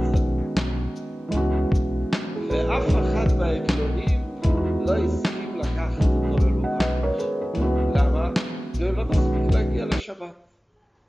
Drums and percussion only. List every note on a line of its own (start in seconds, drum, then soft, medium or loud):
0.14 kick medium
0.14 shaker soft
0.57 snare medium
0.57 closed hi-hat medium
0.96 shaker soft
1.32 closed hi-hat medium
1.72 kick loud
1.72 shaker medium
2.13 snare loud
2.13 closed hi-hat medium
2.51 shaker soft
2.89 kick loud
2.89 closed hi-hat medium
3.26 kick medium
3.26 shaker soft
3.69 snare loud
3.69 closed hi-hat medium
4.07 kick medium
4.07 shaker soft
4.43 kick medium
4.43 closed hi-hat medium
4.87 shaker medium
5.25 snare loud
5.25 closed hi-hat medium
5.63 snare soft
5.63 shaker soft
6.01 kick medium
6.01 closed hi-hat medium
6.38 kick medium
6.38 shaker medium
6.80 snare medium
6.80 closed hi-hat medium
7.19 shaker soft
7.55 closed hi-hat medium
7.95 kick loud
7.95 shaker soft
8.36 snare loud
8.36 closed hi-hat medium
8.74 shaker soft
9.12 kick medium
9.12 closed hi-hat medium
9.49 kick medium
9.49 closed hi-hat soft
9.49 shaker soft
9.92 snare medium
9.92 closed hi-hat medium